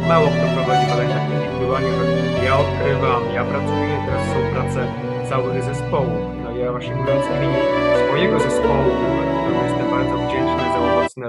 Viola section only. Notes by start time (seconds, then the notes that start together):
Already playing: C#4 F#4
0.67 D4
1.52 C#4 G4
2.38 F#4
3.23 B3 D4
4.11 A#3 E4
4.55 A#3 E4
5.00 B3 D4
7.06 C#5
7.28 B4
7.51 C#5
7.73 D5
7.94 B4
8.16 A4
8.40 B4
8.62 A#4
8.84 F#4
9.05 E4
10.57 E5
10.79 D5
11.00 E5